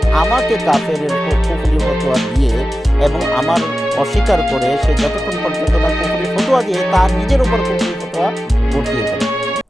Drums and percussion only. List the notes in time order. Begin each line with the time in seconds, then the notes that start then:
0.02 kick, closed hi-hat
0.24 closed hi-hat
0.38 closed hi-hat
0.60 closed hi-hat
0.73 snare, closed hi-hat
0.95 closed hi-hat
1.09 closed hi-hat
1.31 kick, closed hi-hat
1.44 closed hi-hat
1.65 kick, closed hi-hat
1.79 snare, closed hi-hat
2.00 closed hi-hat
2.14 snare, closed hi-hat
2.36 kick, closed hi-hat
2.49 closed hi-hat
2.72 closed hi-hat
2.85 kick, closed hi-hat
3.07 closed hi-hat
3.21 closed hi-hat
3.42 closed hi-hat
3.56 snare, closed hi-hat
3.78 closed hi-hat
3.91 closed hi-hat
4.13 kick, closed hi-hat
4.26 closed hi-hat
4.48 snare, closed hi-hat
4.62 closed hi-hat
4.83 kick, closed hi-hat
4.97 snare, closed hi-hat
5.18 closed hi-hat
5.32 closed hi-hat
5.54 closed hi-hat
5.67 kick, closed hi-hat
5.89 closed hi-hat
6.04 closed hi-hat
6.25 closed hi-hat
6.38 snare, closed hi-hat
6.60 closed hi-hat
6.74 closed hi-hat
6.96 kick, closed hi-hat
7.09 closed hi-hat
7.30 kick, closed hi-hat
7.44 snare, closed hi-hat
7.65 closed hi-hat
7.79 snare, closed hi-hat
8.00 closed hi-hat
8.14 closed hi-hat
8.37 closed hi-hat
8.50 kick, closed hi-hat
8.71 closed hi-hat
8.86 closed hi-hat
9.07 closed hi-hat
9.20 snare, closed hi-hat
9.43 closed hi-hat
9.56 closed hi-hat